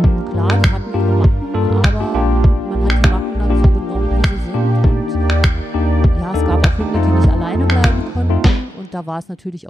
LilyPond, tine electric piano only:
\new Staff \with { instrumentName = "Tine electric piano" } { \time 4/4 \key bes \major \tempo 4 = 100 <bes d' f' g'>8. r8. <bes d' f' g'>8 r8 <bes d' f' a'>8 r16 <bes d' f' g'>16 <bes d' f' g'>8~ | <bes d' f' g'>8. r16 <bes d' f' g'>8 r16 <bes d' f' g'>4 r8. <bes d' f' g'>16 r16 | <bes d' ees' g'>8. r8. <bes d' ees' g'>8 r8 <bes d' ees' a'>8 r16 <bes d' ees' g'>16 <a c' ees' f'>8~ | <a c' ees' f'>8. r16 <a c' ees' f'>8 r16 <a c' ees' f'>16 r2 | }